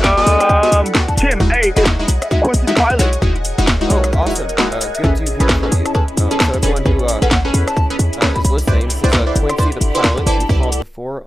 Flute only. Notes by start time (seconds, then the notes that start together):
0.04 E5
0.40 G5
1.09 A5
1.17 A5
2.22 E5
2.31 E5
2.67 E5
2.99 C#5
3.90 C#5
4.13 E5
4.27 E5
4.95 E5
5.04 E5
5.86 A5
5.95 A5
6.31 A5
7.22 F#5
7.31 F#5
7.67 A5
8.35 B5
8.45 B5
9.49 C6
9.59 C6
9.95 C6
10.27 A5